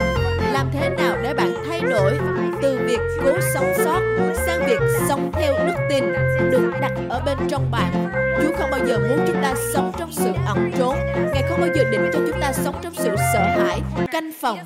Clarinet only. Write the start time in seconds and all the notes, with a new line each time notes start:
Already playing: C5
0.16 A#4
0.40 A4
0.81 C#5 D#5
0.91 C#5
0.97 C5
1.16 A#4
1.58 A4
1.81 C5
1.99 A4
2.20 F#4
2.37 F4
2.56 A4
2.62 A#4
2.72 A4
2.97 A#4
3.21 C5
3.60 C#5
3.78 A4
3.84 A#4
3.91 A4
4.20 A#4
4.38 C5
4.61 C#5
4.80 A#4
5.00 F4
5.35 D#5
5.43 C#5
5.52 D#5
5.66 F5
5.76 C#5
6.09 C5
6.55 A#4
6.71 C5
8.14 C5
8.47 C#5
8.56 C5
8.86 A#4
9.34 A4
9.51 A#4
10.90 C#5
11.24 D#5
11.33 C#5
11.66 C5
12.14 A#4
12.32 C5
12.98 D#5
13.17 F5
13.55 D#5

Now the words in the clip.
làm thế nào để bạn thay đổi từ việc cố sống sót sang việc sống theo đức tin được đặt ở bên trong bạn. chúa không bao giờ muốn chúng ta sống trong sự ẩn trốn. ngài không bao giờ định cho chúng ta sống trong sự sợ hãi canh phòng